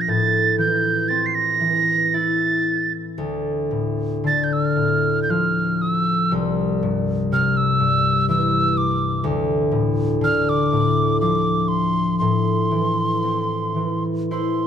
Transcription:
Already playing: A#2 F3 D4 F4
0.01 A#6
0.08 A2 A6
0.58 E3 G6
1.08 C4 A6
1.26 C7
1.35 A#6
1.61 E3
2.14 E4 A6
3.18 D2
3.71 A2
4.24 D3 A6
4.44 G6
4.53 E6
4.64 F6
4.76 A2
5.23 G6
5.29 F3 F6
5.82 E6
6.32 C2
6.83 G2
7.32 C3 F6
7.57 E6
7.80 G2
8.28 E3 E6
8.77 D6
9.24 D2
9.71 A2
10.21 D3 F6
10.49 D6
10.72 A2
11.21 F3 D6
11.68 C6
12.19 A2 C6
12.71 E3
13.23 C4
13.76 E3
14.31 E4 C5 C6

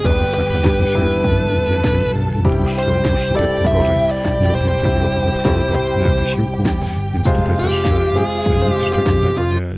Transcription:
0.04 G1 G2 D3 G3 B3 D4 G4 B4 G5, kick, open hi-hat
0.34 B4, open hi-hat
0.64 G1 G3 B3 D4 G4, kick, snare, open hi-hat
0.94 G3 B3 D4 E4, floor tom, open hi-hat
1.24 G1 A4 A5, kick, open hi-hat
1.55 floor tom, open hi-hat
1.84 B1, kick, snare, open hi-hat
1.99 floor tom
2.15 B1, open hi-hat
2.30 open hi-hat
2.44 C2 G2 G3 C4 E4 G4 G5, kick, open hi-hat
2.75 C5, open hi-hat
2.89 C2
3.05 kick, snare, open hi-hat
3.20 open hi-hat
3.34 G3 C4 E4 A4 D5, floor tom, open hi-hat
3.65 C2 E5, kick, open hi-hat
3.79 G3 C4 E4 G4
3.96 floor tom, open hi-hat
4.11 D5
4.25 B1, kick, snare, open hi-hat
4.40 floor tom
4.54 B1 C5, open hi-hat
4.85 C2 G2 G3 C4 E4 G4, kick, open hi-hat
5.15 open hi-hat
5.45 C2 G3 C4 E4 G4, kick, snare, open hi-hat
5.61 open hi-hat
5.75 G3 C4 E4 G4 C5, floor tom, open hi-hat
6.05 C2, kick, open hi-hat
6.36 floor tom, open hi-hat
6.65 E2, kick, snare, open hi-hat
6.80 floor tom
6.95 G1, open hi-hat
7.25 F1 C3 G#3 C4 F4 C5 F5, kick, open hi-hat
7.56 G4, open hi-hat
7.71 F1
7.85 kick, snare, open hi-hat
8.01 open hi-hat
8.15 G#3 C4 F4 G#4, floor tom, open hi-hat
8.46 F1, kick, open hi-hat
8.61 G#3 C4 F4 C5
8.71 G4
8.76 floor tom, open hi-hat
8.93 G4
9.06 E1, kick, snare, open hi-hat
9.21 floor tom
9.36 F1 F4, open hi-hat

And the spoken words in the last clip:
była masakra, nie znosiłem. Im, im więcej, e, im dłuższy, dłuższy bieg, tym gorzej. Nie lubiłem takiego długotrwałego e, wysiłku, więc tutaj też nic, nic szczególnego nie,